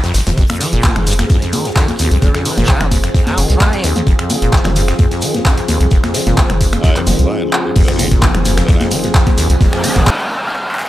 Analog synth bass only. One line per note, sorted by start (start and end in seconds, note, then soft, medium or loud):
0.15 0.22 G#1 medium
0.27 0.33 D#1 medium
0.38 0.45 F1 loud
0.73 0.79 F1 loud
0.84 0.91 G#1 medium
0.96 1.23 F1 medium
1.30 1.37 F2 medium
2.11 2.18 C2 medium
2.22 2.30 F1 medium
2.58 2.64 F1 loud
2.68 2.76 G#1 medium
2.81 3.08 F1 medium
3.38 3.45 F1 medium
3.50 3.56 C2 loud
4.07 4.14 F1 loud
4.42 4.49 F1 loud
4.53 4.60 G#1 medium
4.65 4.92 F1 medium
4.99 5.07 F2 medium
5.81 5.87 C2 medium
5.91 5.99 F1 loud
6.27 6.33 F1 loud
6.38 6.45 G#1 medium
6.50 6.77 F1 medium
7.07 7.14 F1 medium
7.19 7.26 C2 loud
7.76 7.84 F1 loud
8.11 8.18 F1 loud
8.22 8.30 G#1 medium
8.35 8.62 F1 medium
8.69 8.76 F2 medium
9.50 9.56 C2 medium
9.61 9.68 F1 loud
9.96 10.03 F1 loud
10.07 10.10 G#1 medium